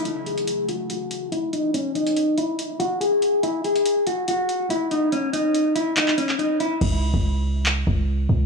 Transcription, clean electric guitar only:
X:1
M:4/4
L:1/8
Q:1/4=142
K:C#m
V:1 name="Clean electric guitar"
E G2 F F2 E D | C D2 E z F G2 | E G2 F F2 E D | C D2 E D C D E |
z8 |]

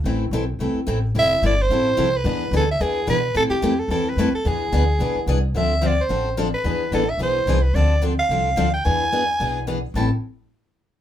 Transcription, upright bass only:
X:1
M:4/4
L:1/8
Q:"Swing" 1/4=218
K:Am
V:1 name="Upright bass" clef=bass
A,,,2 B,,,2 C,, z A,,,2 | F,,,2 G,,,2 A,,,2 C,,2 | E,,2 D,,2 E,,2 B,,2 | A,, z F,,2 E,,2 F,, z |
E,,2 D,,2 B,,, z C,,2 | D,,4 A,,,4 | E,,2 A,,,2 B,,,2 C,,2 | D,,4 C,,2 D,,2 |
E,,4 B,,,4 | A,,, z6 z |]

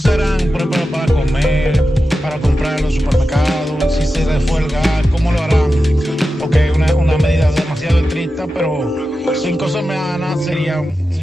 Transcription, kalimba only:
X:1
M:4/4
L:1/16
Q:"Swing 16ths" 1/4=88
K:Cmix
V:1 name="Kalimba"
A6 B2 c B c3 z3 | z2 c4 d6 z4 | A6 B2 c B d3 z3 | z2 c4 c6 z4 |]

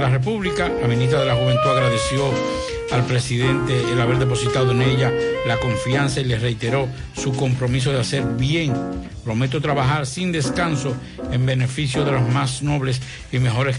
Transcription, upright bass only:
X:1
M:4/4
L:1/8
Q:"Swing" 1/4=160
K:Db
V:1 name="Upright bass" clef=bass
D,,3 _C,, B,,,4 | E,,2- (3E,, D,, =G,,, A,,,4 | D,,4 A,,,3 G,,, | =G,,,3 z C,,4 |
F,,2 D,,2 C,,2 D,,2 | E,,2 G,,2 F,,2 G,,2 | A,,2 F,,2 B,,, z C,,2 | =D,,2 =B,,,2 C,,2 D,,2 |
D,, z6 z |]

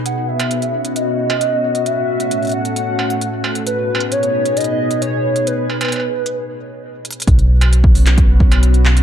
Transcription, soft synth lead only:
X:1
M:4/4
L:1/8
Q:1/4=133
K:Bmix
V:1 name="Soft synth lead"
f e3 d4 | e3 f4 z | B2 c2 d2 c2 | B6 z2 |
z8 |]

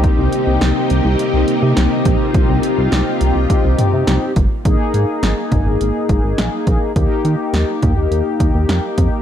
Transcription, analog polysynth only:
X:1
M:4/4
L:1/8
Q:1/4=104
K:Cm
V:1 name="Analog polysynth"
[CEG]8- | [CEG]6- [CEG] z | [B,EA]8 | [B,EG]8 |]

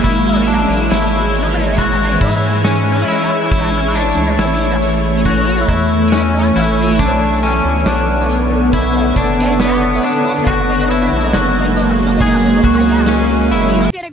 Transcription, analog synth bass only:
X:1
M:4/4
L:1/16
Q:1/4=69
K:Bdor
V:1 name="Analog synth bass" clef=bass
G,,,3 A,,, G,,,6 G,,4 z2 | A,,,3 C,, A,,,6 E,,4 A,,,2 | B,,,3 D,, B,,,6 F,,,4 z2 | F,,,3 ^A,,, F,,,6 C,,4 F,,,2 |]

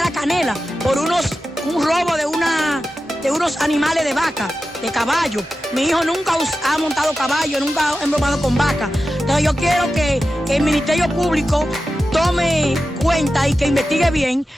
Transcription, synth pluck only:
X:1
M:4/4
L:1/16
Q:1/4=118
K:Gdor
V:1 name="Synth pluck"
z2 a g3 g2 e4 d2 z2 | z2 a g3 g2 e4 d2 z2 | z2 a g3 g2 e4 d2 z2 | z2 a g3 g2 e4 c2 z2 |
z16 | z16 | z16 |]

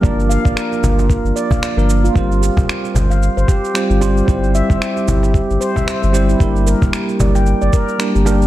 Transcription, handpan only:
X:1
M:4/4
L:1/16
Q:"Swing 16ths" 1/4=113
K:Gdor
V:1 name="Handpan"
d z f d B z F z B2 d f d B z F | F z G4 c f z c G z2 F G z | c z e c G z E z G2 c e c c z E | G z B4 d g z d B z2 G B z |]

